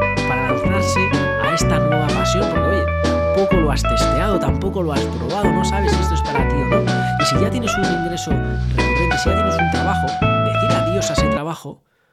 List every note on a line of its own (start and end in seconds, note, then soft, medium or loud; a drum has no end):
0.00 0.46 G1 medium
0.00 0.15 B4 medium
0.17 0.29 D3 medium
0.17 0.29 G3 medium
0.17 0.30 B3 medium
0.17 0.30 D4 medium
0.17 0.30 G4 medium
0.17 0.49 B4 medium
0.17 snare medium
0.17 hi-hat pedal medium
0.49 0.63 C#4 medium
0.49 0.63 D4 medium
0.49 0.64 F#4 medium
0.49 0.64 A4 medium
0.49 0.64 D5 medium
0.64 1.42 F#1 medium
0.64 0.88 C#3 medium
0.64 0.88 F#3 medium
0.64 0.89 A3 medium
0.64 0.89 D4 medium
0.64 0.89 F#4 medium
0.64 0.96 C#5 medium
0.64 brush sweep soft
0.96 1.13 B4 medium
1.11 1.25 C#3 medium
1.11 1.25 F#3 medium
1.11 1.25 A3 medium
1.11 1.42 C#4 medium
1.11 1.42 D4 medium
1.11 1.26 D4 medium
1.11 1.42 F#4 medium
1.11 1.26 F#4 medium
1.11 1.42 A4 medium
1.11 1.42 C#5 medium
1.11 snare medium
1.11 hi-hat pedal medium
1.44 1.59 E5 loud
1.59 2.37 B1 medium
1.59 1.84 B2 medium
1.59 1.84 F#3 medium
1.59 1.84 A3 medium
1.59 1.84 D4 medium
1.59 1.85 F#4 medium
1.59 1.94 D5 loud
1.59 brush sweep soft
1.92 2.07 F#5 medium
2.07 2.21 B2 medium
2.07 2.21 F#3 medium
2.07 2.21 A3 medium
2.07 2.21 D4 medium
2.07 2.21 F#4 medium
2.07 2.57 E5 medium
2.07 snare medium
2.07 hi-hat pedal medium
2.40 2.54 B3 medium
2.40 2.54 D4 medium
2.40 2.55 E4 medium
2.40 2.55 G#4 medium
2.40 snare soft
2.55 3.33 E2 medium
2.55 2.80 E3 medium
2.55 2.80 B3 medium
2.55 2.80 D4 medium
2.55 2.80 G#4 medium
2.55 2.86 D5 medium
2.55 brush sweep soft
2.88 3.51 D5 medium
3.03 3.17 E3 medium
3.03 3.33 B3 medium
3.03 3.17 B3 medium
3.03 3.33 D4 medium
3.03 3.17 D4 medium
3.03 3.34 E4 medium
3.03 3.34 G#4 medium
3.03 3.17 G#4 medium
3.03 snare medium
3.03 hi-hat pedal medium
3.36 snare soft
3.51 4.29 A1 loud
3.51 3.75 E3 medium
3.51 3.75 A3 medium
3.51 3.75 C#4 medium
3.51 3.75 E4 medium
3.51 3.76 A4 medium
3.51 3.60 C#5 loud
3.51 brush sweep soft
3.85 4.44 E5 medium
4.00 4.12 E3 medium
4.00 4.12 A3 medium
4.00 4.13 C#4 medium
4.00 4.13 E4 medium
4.00 4.13 A4 medium
4.00 snare medium
4.00 hi-hat pedal medium
4.32 4.46 A3 medium
4.32 4.46 C#4 medium
4.32 4.46 E4 medium
4.32 4.47 A4 medium
4.47 5.24 E2 medium
4.47 4.71 E3 medium
4.47 4.71 A3 medium
4.47 4.71 C#4 medium
4.47 4.72 E4 medium
4.47 4.72 A4 medium
4.47 brush sweep soft
4.95 5.08 E3 medium
4.95 5.24 A3 medium
4.95 5.08 A3 medium
4.95 5.25 C#4 medium
4.95 5.08 C#4 medium
4.95 5.25 E4 medium
4.95 5.08 E4 medium
4.95 5.25 A4 medium
4.95 5.08 A4 medium
4.95 snare medium
4.95 hi-hat pedal medium
5.29 snare soft
5.42 6.20 D2 medium
5.42 5.67 D3 medium
5.42 5.67 F#3 medium
5.42 5.72 A3 medium
5.42 5.67 A3 medium
5.42 5.73 C#4 soft
5.42 5.67 C#4 medium
5.42 5.73 D4 medium
5.42 5.73 F#4 medium
5.42 5.67 F#4 medium
5.42 5.87 A4 medium
5.42 brush sweep soft
5.87 6.04 D3 medium
5.87 5.92 G#4 medium
5.92 6.04 F#3 medium
5.92 6.04 A3 medium
5.92 6.04 C#4 medium
5.92 6.04 F#4 medium
5.92 6.33 A4 medium
5.92 snare medium
5.92 hi-hat pedal medium
6.24 snare soft
6.35 7.15 B1 medium
6.35 6.62 B2 soft
6.35 6.39 A#4 medium
6.35 brush sweep soft
6.39 6.63 F#3 medium
6.39 6.63 A3 medium
6.39 6.63 D4 medium
6.39 6.63 F#4 medium
6.39 6.73 B4 loud
6.71 6.85 A3 medium
6.71 6.85 B3 medium
6.71 6.86 D4 medium
6.71 6.86 F#4 medium
6.71 6.77 D5 medium
6.87 6.99 B2 medium
6.87 6.99 F#3 medium
6.87 6.99 A3 medium
6.87 7.00 D4 medium
6.87 7.00 F#4 medium
6.87 7.19 F#5 medium
6.87 snare medium
6.87 hi-hat pedal medium
7.20 7.34 E5 medium
7.20 snare soft
7.34 8.11 G1 medium
7.34 7.58 D3 medium
7.34 7.58 F#3 medium
7.34 7.64 G3 medium
7.34 7.64 B3 medium
7.34 7.58 B3 medium
7.34 7.64 D4 medium
7.34 7.59 D4 medium
7.34 7.65 F#4 medium
7.34 7.59 G4 medium
7.34 7.44 D5 loud
7.34 brush sweep medium
7.67 8.59 F#5 medium
7.83 7.95 D3 medium
7.83 7.95 F#3 medium
7.83 7.95 B3 medium
7.83 7.95 D4 medium
7.83 7.95 G4 medium
7.83 snare medium
7.83 hi-hat pedal medium
8.30 9.07 B1 medium
8.30 8.54 B2 medium
8.30 8.54 F#3 medium
8.30 8.54 A3 medium
8.30 8.54 D#4 medium
8.30 8.54 F#4 medium
8.30 brush sweep medium
8.78 8.90 B2 medium
8.78 8.90 F#3 medium
8.78 8.91 A3 medium
8.78 8.91 D#4 medium
8.78 8.91 F#4 medium
8.78 9.12 B4 medium
8.78 snare medium
8.78 hi-hat pedal medium
8.95 snare soft
9.10 9.26 F#5 loud
9.10 snare soft
9.25 10.03 E2 medium
9.25 9.49 E3 medium
9.25 9.55 G3 medium
9.25 9.49 B3 medium
9.25 9.55 B3 medium
9.25 9.50 D4 medium
9.25 9.56 D4 medium
9.25 9.56 E4 medium
9.25 9.50 G4 medium
9.25 9.59 E5 loud
9.25 brush sweep medium
9.59 9.73 G5 medium
9.73 9.86 E3 medium
9.73 9.86 B3 medium
9.73 9.86 D4 medium
9.73 9.87 G4 medium
9.73 10.22 F#5 loud
9.73 snare medium
9.73 hi-hat pedal medium
10.07 snare soft
10.22 10.98 A1 medium
10.22 10.45 B2 medium
10.22 10.45 E3 medium
10.22 10.45 A3 medium
10.22 10.45 C#4 medium
10.22 10.45 A4 medium
10.22 10.53 E5 medium
10.22 brush sweep soft
10.55 11.19 E5 medium
10.69 10.82 B2 medium
10.69 10.82 E3 medium
10.69 10.82 A3 medium
10.69 10.82 C#4 medium
10.69 10.82 A4 medium
10.69 snare medium
10.69 hi-hat pedal medium
11.02 snare soft
11.17 11.37 D2 medium
11.17 11.37 D3 medium
11.17 11.37 F#3 medium
11.17 11.37 A3 medium
11.17 11.37 C#4 medium
11.17 11.37 F#4 medium
11.17 11.37 C#5 loud
11.17 brush sweep soft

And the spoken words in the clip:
para lanzarse a esta nueva pasión, porque oye, tampoco lo has testeado, tampoco lo has probado, no sabes si esto es para ti o no. Y si ya tienes un ingreso recurrente, si ya tienes un trabajo, decir adiós a ese trabajo